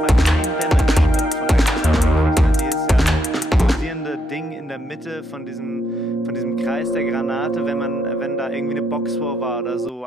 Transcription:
Already playing: ambient pad D#4 A#4 F5 G5
0.09 detuned saw bass A#1, kick, closed hi-hat
0.18 detuned saw bass D#2, snare
0.26 clap, closed hi-hat
0.44 closed hi-hat
0.61 closed hi-hat
0.71 kick
0.79 kick, closed hi-hat
0.89 snare
0.97 detuned saw bass D#2, kick, closed hi-hat
1.14 closed hi-hat
1.19 closed hi-hat
1.32 closed hi-hat
1.49 kick, closed hi-hat
1.59 snare
1.67 clap, closed hi-hat
1.76 snare
1.84 detuned saw bass D#2, closed hi-hat
1.94 kick, snare
2.02 closed hi-hat
2.37 detuned saw bass D#2, kick, closed hi-hat
2.54 closed hi-hat
2.59 closed hi-hat
2.72 closed hi-hat
2.89 detuned saw bass A#1, kick, closed hi-hat
2.99 detuned saw bass D#2, snare
3.07 clap, closed hi-hat
3.24 closed hi-hat
3.34 snare
3.42 closed hi-hat
3.52 kick
3.59 detuned saw bass A#1, kick, closed hi-hat
3.69 snare
3.77 ambient pad A#3 F4 C5 C#5
9.38 ambient pad D#4 A#4 F5 G5

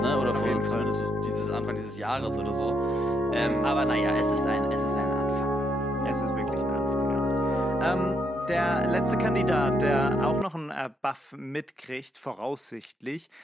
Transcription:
Already playing: tuba G#1, trombone G#3, flugelhorn C4, euphonium G#4, cornet C5
2.14 tuba C#2, flugelhorn C#4, trombone F4, euphonium G#4, cornet C#5
2.74 flugelhorn A#4
3.30 trombone D#4, flugelhorn G#4
4.38 trombone C#4, flugelhorn F4
4.91 flugelhorn F#4
5.42 flugelhorn G#4
5.96 trombone C4
6.48 tuba C#2, trombone C#4, euphonium G4, flugelhorn A#4, cornet D#5
7.00 flugelhorn A#4
7.52 trombone C4
8.52 tuba C2, trombone A#3, euphonium F#4, flugelhorn G#4
9.03 flugelhorn F#4
9.57 trombone G#3, flugelhorn G#4
10.15 flugelhorn A#4

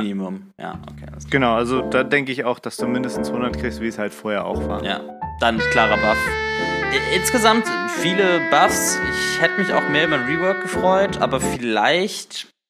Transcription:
0.73 upright bass D2
1.74 grand piano A3 D4 E4 F4 C5
2.78 grand piano A3 D4 D#4 F#4 C5
3.13 upright bass D2, grand piano A3 D4 D#4 F#4 C5
3.50 upright bass D2
4.39 muted upright bass stroke
4.51 upright bass D#2, grand piano A3 D4 D#4 F#4 A#4
4.60 grand piano C5
5.08 grand piano F#5
5.21 upright bass D#2, grand piano A5
5.42 grand piano F#5
5.56 upright bass D2, muted trumpet B4
5.89 grand piano A3 C4 E4 F#4 C5, muted trumpet C5
6.11 upright bass D#2
6.25 upright bass D2, muted trumpet A4
6.58 grand piano F3 C4 D4 E4 A4
6.83 muted trumpet G4
6.96 muted trumpet A4
7.65 muted trumpet F4
7.94 grand piano F3 C4 D4, muted trumpet D#4
7.98 grand piano E4 B4, muted trumpet E4
8.65 upright bass D2, grand piano F#3 C4 D4 D#4 A4
8.88 muted trumpet F#4
9.02 upright bass D2
9.68 grand piano F#3 C4 D4 D#4 A4
9.91 muted upright bass stroke
10.05 upright bass D#2
10.72 upright bass D#2, grand piano F3 B3 C4 E4 A4
10.78 grand piano F#3
11.09 upright bass D2
11.41 grand piano G3 C4 D4 F4 A4

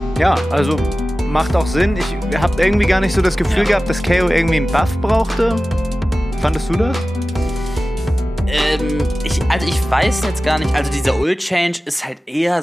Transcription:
Already playing: 808-style bass E1, harp E2 B2 A3, ambient pad E3 G3 B3 G4, nylon-string guitar G4
0.16 808-style bass E2, harp E3, nylon-string guitar G4, kick, closed hi-hat
0.36 nylon-string guitar B4, snare, clap, closed hi-hat
0.44 closed hi-hat
0.51 closed hi-hat
0.57 harp G3, closed hi-hat
0.64 closed hi-hat
0.71 closed hi-hat
0.78 808-style bass E1, brass ensemble B1 G2 E3, harp E2, nylon-string guitar G4, kick, closed hi-hat
0.85 closed hi-hat
0.92 closed hi-hat
0.98 harp B3, closed hi-hat
1.09 closed hi-hat
1.19 808-style bass E1, harp E2, nylon-string guitar A4, closed hi-hat
1.39 808-style bass B1, harp B2, open hi-hat
1.50 808-style bass B1, kick
1.60 harp E2, closed hi-hat
1.70 808-style bass D1
1.80 808-style bass E1, harp E3, kick, closed hi-hat
2.01 nylon-string guitar G4, snare, clap, closed hi-hat
2.11 808-style bass G1
2.22 harp G3, nylon-string guitar B4, closed hi-hat
2.32 closed hi-hat
2.42 808-style bass E1, harp E2, nylon-string guitar B4, kick, closed hi-hat
2.47 closed hi-hat
2.53 closed hi-hat
2.58 closed hi-hat
2.63 harp B3, closed hi-hat
2.73 808-style bass E1, kick
2.83 808-style bass F1, harp F2, ambient pad F3 A3 C4 A4, nylon-string guitar B4, kick, closed hi-hat
3.04 808-style bass A1, harp C3, nylon-string guitar A4, closed hi-hat
3.09 closed hi-hat
3.14 808-style bass F1, kick, closed hi-hat
3.19 closed hi-hat
3.24 harp F2, closed hi-hat
3.45 808-style bass F1, harp F3, nylon-string guitar A4, kick, closed hi-hat
3.65 nylon-string guitar C5, snare, clap, closed hi-hat
3.73 closed hi-hat
3.79 closed hi-hat
3.86 harp A3, closed hi-hat
3.93 closed hi-hat
4.00 closed hi-hat
4.07 808-style bass F1, brass ensemble C2 A2 F3, harp F2, nylon-string guitar A4, kick, closed hi-hat
4.14 closed hi-hat
4.20 closed hi-hat
4.27 808-style bass E1, harp C4, closed hi-hat
4.38 808-style bass F1, closed hi-hat
4.48 808-style bass F1, harp F2, nylon-string guitar B4, closed hi-hat
4.68 808-style bass A1, harp C3, closed hi-hat, open hi-hat
4.79 808-style bass F2, kick, closed hi-hat
4.89 harp F2, closed hi-hat
4.99 808-style bass C2
5.09 808-style bass F1, harp F3, kick, closed hi-hat
5.15 closed hi-hat
5.20 closed hi-hat
5.25 closed hi-hat
5.30 nylon-string guitar A4, snare, clap, closed hi-hat
5.40 closed hi-hat
5.51 808-style bass F2, harp A3, nylon-string guitar C5, closed hi-hat
5.57 closed hi-hat
5.64 closed hi-hat
5.71 808-style bass F1, harp F2, nylon-string guitar C5, kick, closed hi-hat
5.78 closed hi-hat
5.85 closed hi-hat
5.92 harp C4, closed hi-hat
6.02 808-style bass F1, kick
6.12 808-style bass E1, harp B2, ambient pad E3 G3 B3 G4, nylon-string guitar A4, kick, closed hi-hat
6.32 harp E3, nylon-string guitar G4, closed hi-hat
6.38 closed hi-hat
6.43 808-style bass E1, kick, closed hi-hat
6.48 closed hi-hat
6.53 harp B2, closed hi-hat
6.73 808-style bass E2, harp G3, nylon-string guitar G4, kick, closed hi-hat
6.94 nylon-string guitar B4, snare, clap, closed hi-hat
7.01 closed hi-hat
7.08 closed hi-hat
7.15 harp B3, closed hi-hat
7.22 closed hi-hat
7.29 closed hi-hat
7.35 808-style bass E1, brass ensemble B1 G2 E3, harp B2, nylon-string guitar G4, kick, closed hi-hat
7.42 closed hi-hat
7.49 closed hi-hat
7.56 harp B4, closed hi-hat
7.66 closed hi-hat
7.76 808-style bass E1, harp B2, nylon-string guitar A4, closed hi-hat
7.97 808-style bass B1, harp E3, open hi-hat
8.07 808-style bass B1, kick
8.18 harp B2, closed hi-hat
8.28 808-style bass D1
8.38 808-style bass E1, harp G3, kick, closed hi-hat
8.58 nylon-string guitar G4, snare, clap, closed hi-hat
8.69 808-style bass G1
8.79 harp B3, nylon-string guitar B4, closed hi-hat
8.89 closed hi-hat
8.99 808-style bass E1, harp B2, nylon-string guitar B4, kick, closed hi-hat
9.05 closed hi-hat
9.10 closed hi-hat
9.15 closed hi-hat
9.20 harp B4, closed hi-hat
9.31 808-style bass E1, kick
9.41 808-style bass C2, harp C3, ambient pad C4, nylon-string guitar A4, kick, closed hi-hat
9.61 808-style bass E2, harp E3, nylon-string guitar G4, closed hi-hat
9.67 closed hi-hat
9.72 808-style bass C2, kick, closed hi-hat
9.77 closed hi-hat
9.82 harp C3, closed hi-hat
10.02 808-style bass C2, harp G3, nylon-string guitar G4, kick, closed hi-hat
10.23 nylon-string guitar A4, snare, clap, closed hi-hat
10.30 closed hi-hat
10.37 closed hi-hat
10.44 harp C4, closed hi-hat
10.51 closed hi-hat
10.57 closed hi-hat
10.64 brass ensemble C2 G2 E3, 808-style bass C2, harp C3, nylon-string guitar G4, kick, closed hi-hat
10.71 closed hi-hat
10.78 closed hi-hat
10.85 808-style bass B1, harp C5, closed hi-hat
10.95 808-style bass C2, closed hi-hat
11.05 808-style bass C2, harp C3, nylon-string guitar A4, closed hi-hat

